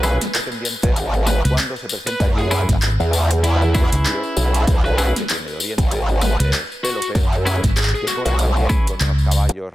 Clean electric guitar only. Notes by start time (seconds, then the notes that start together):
0.03 C#4 E4 G#4 B4
2.51 C#4 E4 G#4 B4
3.75 C#4 E4 G#4 B4
4.98 C#4 E4 G#4 B4
7.45 C#4 E4 G#4 B4
8.69 C#4 E4 G#4 B4